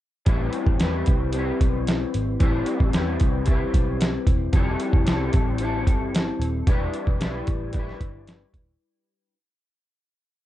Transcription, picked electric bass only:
0.27 0.48 A1 medium
0.67 0.78 A1 medium
0.81 1.02 E2 medium
1.07 1.50 C2 medium
1.61 2.03 B1 medium
2.15 2.36 G#1 medium
2.40 2.62 A1 medium
2.80 2.91 A1 medium
2.95 3.16 E2 medium
3.21 3.63 C2 medium
3.74 4.16 B1 medium
4.27 4.48 E1 medium
4.53 4.74 F1 loud
4.93 5.04 F1 medium
5.07 5.28 C2 medium
5.34 5.87 A1 medium
5.87 6.29 G1 medium
6.40 6.61 D#1 medium
6.67 6.88 E1 medium
7.07 7.17 E1 medium
7.20 7.41 B1 medium
7.48 7.90 A1 medium
8.01 8.43 G1 medium
8.53 8.75 D#1 medium

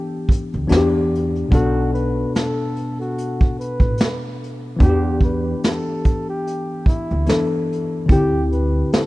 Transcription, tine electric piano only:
0.00 0.64 E3 medium
0.00 0.65 B3 medium
0.00 0.66 D4 medium
0.00 0.67 G4 medium
0.67 1.51 E3 medium
0.67 1.49 B3 medium
0.67 1.51 D4 medium
0.67 0.78 F#4 medium
0.77 1.55 G4 medium
1.48 4.75 B2 medium
1.48 4.76 B3 medium
1.53 4.77 D4 medium
1.53 4.78 A4 medium
4.77 7.21 E3 medium
4.77 7.22 B3 medium
4.81 7.23 D4 medium
4.81 4.89 F#4 medium
4.89 7.27 G4 medium
7.26 8.08 E3 soft
7.26 8.09 B3 soft
7.26 8.09 D4 soft
7.26 8.10 A4 medium
8.06 9.07 D3 medium
8.06 9.07 C4 medium
8.10 9.07 E4 medium
8.10 9.07 G4 medium

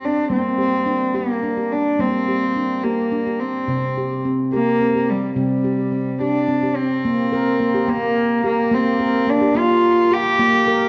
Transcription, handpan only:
0.00 0.16 G4 medium
0.30 1.96 G3 medium
0.30 0.58 A#3 medium
0.58 0.87 G4 medium
0.86 1.15 D4 medium
1.15 1.43 G4 medium
1.43 1.57 D4 medium
1.57 1.85 G4 medium
1.99 3.65 G3 medium
1.99 2.28 A#3 medium
2.29 2.56 G4 medium
2.56 2.84 D4 medium
2.84 3.12 G4 medium
3.12 3.26 D4 medium
3.27 3.55 G4 medium
3.68 5.33 C3 medium
3.68 3.97 C4 medium
3.98 4.25 G4 medium
4.25 4.53 C4 medium
4.53 4.81 G4 medium
4.81 4.95 C4 medium
4.95 5.23 G4 medium
5.36 7.01 C3 medium
5.36 5.65 C4 medium
5.65 5.93 G4 medium
5.92 6.21 C4 medium
6.21 6.49 G4 medium
6.48 6.63 C4 medium
6.63 6.91 G4 medium
7.05 7.33 A#3 medium
7.33 7.61 A#4 medium
7.61 7.75 A#3 medium
7.75 7.89 G4 medium
7.88 8.16 A#3 medium
8.44 8.73 G4 medium
8.72 9.00 A#3 medium
9.00 9.28 A#4 medium
9.27 9.42 A#3 medium
9.41 9.56 G4 medium
9.55 9.84 A#3 medium
10.11 10.40 G4 medium
10.39 10.67 A#3 medium
10.67 10.89 A#4 medium

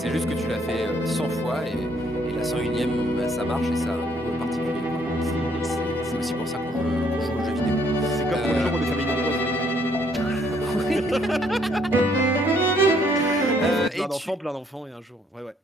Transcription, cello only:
0.00 1.69 E3 medium
1.73 3.37 D#3 soft
3.40 6.71 E3 medium
6.74 8.40 A3 medium
8.45 10.13 B3 medium
10.18 11.69 A3 medium
11.93 12.01 B3 medium
12.14 12.37 C4 medium
12.36 12.46 D4 medium
12.47 12.56 E4 medium
12.57 12.77 F#4 medium
12.77 12.88 G4 medium
12.89 12.93 E4 medium
12.98 13.42 D4 medium
13.41 13.61 C4 medium
13.61 13.69 B3 medium
13.83 13.88 A3 medium

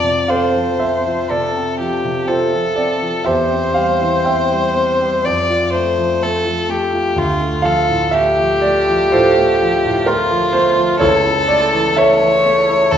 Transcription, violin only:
0.00 0.31 D5 medium
0.29 1.32 C5 soft
1.30 1.79 A4 medium
1.80 2.29 G4 soft
2.28 3.27 A4 medium
3.25 5.26 C5 medium
5.25 5.72 D5 medium
5.73 6.24 C5 medium
6.22 6.71 A4 medium
6.70 7.20 G4 medium
7.18 7.67 F4 medium
7.65 8.15 A4 medium
8.14 10.09 G4 medium
10.07 11.00 F4 medium
11.01 12.00 A4 medium
11.98 12.93 C#5 medium
12.92 12.98 A4 medium

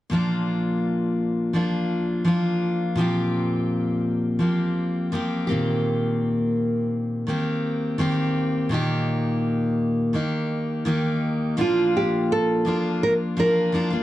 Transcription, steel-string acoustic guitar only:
0.09 1.54 A#2 medium
0.09 1.53 F3 medium
0.09 1.53 A#3 medium
0.09 1.54 D4 medium
0.14 1.56 F4 medium
1.53 2.24 F3 soft
1.53 2.24 A#3 soft
1.53 2.25 D4 medium
1.53 2.27 F4 medium
2.25 2.97 F3 medium
2.25 2.97 A#3 medium
2.25 2.98 D4 medium
2.25 3.00 F4 medium
2.96 4.40 A#2 medium
2.96 4.38 F3 medium
2.96 4.39 A#3 medium
2.96 4.41 C4 medium
3.01 4.42 G4 medium
4.39 5.11 F3 soft
4.39 5.12 A#3 soft
4.39 5.13 C4 medium
4.39 5.15 G4 soft
5.12 5.48 F3 medium
5.12 5.49 A#3 medium
5.12 5.48 C4 medium
5.12 5.46 G4 medium
5.47 7.26 D#3 medium
5.47 7.28 A#3 medium
5.47 7.28 C4 medium
5.47 7.29 G4 medium
5.52 7.29 A#2 soft
7.27 7.98 D#3 medium
7.27 7.99 A#3 soft
7.27 7.99 C4 medium
7.27 8.01 G4 medium
7.98 8.70 D#3 medium
7.98 8.72 A#3 medium
7.98 8.72 C4 medium
7.98 8.73 G4 medium
8.69 10.14 A#2 medium
8.69 10.12 D#3 medium
8.69 10.14 A#3 medium
8.69 10.14 D#4 medium
8.74 10.15 G4 medium
10.13 10.84 D#3 soft
10.13 10.86 A#3 medium
10.13 10.86 D#4 medium
10.13 10.87 G4 soft
10.85 11.57 D#3 medium
10.85 11.58 A#3 medium
10.85 11.58 D#4 medium
10.85 11.58 G4 medium
11.57 12.65 A#2 medium
11.57 12.64 F3 medium
11.57 12.65 A#3 medium
11.57 12.66 D4 medium
11.57 12.68 F4 medium
12.65 13.36 F3 medium
12.65 13.37 A#3 medium
12.65 13.38 D4 medium
12.65 13.39 F4 medium
13.37 13.71 F3 medium
13.37 13.73 A#3 medium
13.37 13.73 D4 medium
13.37 13.74 F4 medium
13.72 13.91 F3 medium
13.72 13.91 A#3 medium
13.72 13.91 D4 medium
13.72 13.89 F4 medium
13.90 14.02 A#3 soft
13.90 14.02 D4 soft
13.90 14.02 F4 soft

